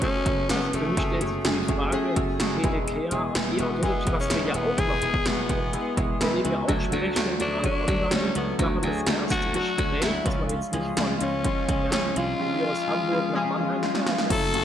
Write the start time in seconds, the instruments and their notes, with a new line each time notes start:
Already playing: grand piano C#4 F#4 G#4 B4
0.00 grand piano A3 C#4 F#4 G#4, tenor saxophone C#4, kick, closed hi-hat
0.25 slap bass F#1, grand piano A3 C#4 F#4 G#4, kick, closed hi-hat
0.49 slap bass F#1, grand piano A3 C#4 F#4 A4, tenor saxophone B3, snare, closed hi-hat
0.73 slap bass F1, grand piano A3 C#4 F#4 G#4, tenor saxophone A3, closed hi-hat
0.97 slap bass F#1, grand piano A3 C#4 F#4 G#4, kick, closed hi-hat
1.20 slap bass F#1, grand piano A3 C#4 F#4 G#4, closed hi-hat
1.44 slap bass F#1, grand piano A3 C#4 F#4 G#4, snare, closed hi-hat
1.68 slap bass F#1, grand piano A3 C#4 F#4 G#4, kick, closed hi-hat
1.92 grand piano A3 C#4 F#4 G#4, closed hi-hat
2.16 slap bass F#1, grand piano A3 C#4 F#4 A4, kick, closed hi-hat
2.40 slap bass F#1, grand piano A3 C#4 F#4 G#4, snare, closed hi-hat
2.64 slap bass E1, grand piano G#3 B3 E4 G#4, kick, closed hi-hat
2.88 closed hi-hat
3.11 slap bass E1, grand piano G#3 B3 E4 G#4, closed hi-hat
3.35 slap bass E1, grand piano G#3 B3 E4 G#4, snare, closed hi-hat
3.58 slap bass E1, grand piano G#3 B3 E4 F#4, tenor saxophone B3, closed hi-hat
3.82 grand piano G#3 B3 E4 G#4, tenor saxophone B3, kick, closed hi-hat
4.06 slap bass E1, grand piano G#3 B3 E4 G#4, kick, closed hi-hat
4.20 tenor saxophone C#4
4.30 slap bass E1, grand piano G#3 B3 E4 G#4, snare, closed hi-hat
4.54 slap bass D#1, grand piano G#3 B3 E4 G#4, tenor saxophone B3, closed hi-hat
4.77 slap bass E1, grand piano G#3 B3 E4 G#4, tenor saxophone G#4, kick, closed hi-hat
5.01 slap bass E1, grand piano G#3 B3 E4 G#4, closed hi-hat
5.14 kick
5.25 slap bass E1, grand piano G#3 B3 E4 F#4, tenor saxophone B3, snare, closed hi-hat
5.49 slap bass E1, grand piano G#3 B3 E4 G#4, kick, closed hi-hat
5.73 grand piano G#3 B3 E4 G#4, closed hi-hat
5.96 slap bass E1, grand piano G#3 B3 E4 G#4, kick, closed hi-hat
6.20 slap bass E1, grand piano G#3 B3 E4 B4, snare, closed hi-hat
6.44 slap bass C#2, grand piano G#3 B3 E4 F#4, closed hi-hat
6.68 slap bass D2, grand piano F#3 A3 D4 F#4, kick, closed hi-hat
6.92 slap bass D2, grand piano F#3 A3 D4 F#4, closed hi-hat
7.16 slap bass D2, grand piano F#3 A3 D4 F#4, snare, closed hi-hat
7.39 slap bass D2, grand piano F#3 A3 D4 F#4, tenor saxophone D4, closed hi-hat
7.63 grand piano F#3 A3 D4 F#4, tenor saxophone D4, kick, closed hi-hat
7.87 slap bass D2, grand piano F#3 A3 D4 F#4, kick, closed hi-hat
8.11 slap bass D2, grand piano F#3 A3 D4 F#4, tenor saxophone C#4, snare, closed hi-hat
8.35 slap bass C#2, grand piano F#3 A3 D4 F#4, tenor saxophone B3, closed hi-hat
8.58 slap bass D2, grand piano F#3 A3 D4 F#4, kick, closed hi-hat
8.82 slap bass D2, grand piano F#3 A3 D4 G#4, closed hi-hat
9.06 slap bass D2, grand piano F#3 A3 D4 F#4, snare, closed hi-hat
9.30 slap bass D2, grand piano F#3 A3 D4 A4, tenor saxophone F#4, kick, closed hi-hat
9.54 grand piano F#3 A3 D4 F#4, tenor saxophone F#4, closed hi-hat
9.78 slap bass D2, grand piano F#3 A3 D4 F#4, kick, closed hi-hat
10.01 slap bass D2, grand piano F#3 A3 D4 E4, tenor saxophone E4, snare, closed hi-hat
10.25 slap bass C#2, grand piano F3 G#3 C#4 F4, tenor saxophone C#4, kick, closed hi-hat
10.49 closed hi-hat
10.73 slap bass C#2, grand piano F3 G#3 C#4 G#4, closed hi-hat
10.96 slap bass C#2, grand piano F3 G#3 C#4 F4, snare, closed hi-hat
11.20 slap bass C#2, grand piano F3 G#3 C#4 F4, tenor saxophone C#4, closed hi-hat
11.44 grand piano F3 G#3 C#4 F4, kick, closed hi-hat
11.68 slap bass C#2, grand piano F3 G#3 C#4 G#4, kick, closed hi-hat
11.92 slap bass C#2, grand piano F3 G#3 C#4 G#4, tenor saxophone C#4, snare, closed hi-hat
12.16 slap bass C2, grand piano F3 G#3 C#4 F4, tenor saxophone F4, closed hi-hat
12.39 grand piano F3 G#3 C#4 F4
12.63 grand piano F3 G#3 C#4 F4
12.87 grand piano F3 G#3 C#4 G#4
13.11 grand piano F3 G#3 C#4 G#4
13.35 grand piano F3 G#3 C#4 G#4
13.58 grand piano F3 G#3 C#4 F4
13.82 grand piano F3 G#3 C#4 F4, snare
13.95 snare
14.06 grand piano F3 G#3 C#4 F4, snare
14.18 snare
14.30 slap bass F#1, grand piano F#3 A3 C#4 E4, tenor saxophone A4, kick, closed hi-hat, crash
14.54 grand piano F#3 A3 C#4 F#4, closed hi-hat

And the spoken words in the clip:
Also für mich stellt sich die Frage Telecare, E-Audiology, was wir ja auch machen im Klinikum. Wir nehmen ja auch Sprechstunden an online, machen das erste Gespräch, dass man jetzt nicht von, ja, von mir aus Hamburg nach Mannheim fährt, ja,